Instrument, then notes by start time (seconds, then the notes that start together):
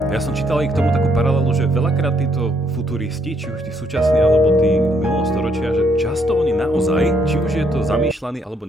harp
Already playing: C#2 G#3 C#5 F5 G#5
0.28 G#3 C#4
0.73 F#2 C#3 A#3 C#4
0.78 C#5 F5
1.85 C#5 F#5
3.44 C#5
3.95 D#2 D#5
4.21 A#2
4.48 F#3
4.77 A#3
5.04 D#4 G#5
5.30 F#4
5.55 A#4
5.80 F#4
6.05 A#4 F#5
6.29 F#4
6.51 D#4
6.75 F#3
6.96 D2 F5
7.22 D3
7.45 G#3
7.69 A#3
7.92 F4 D5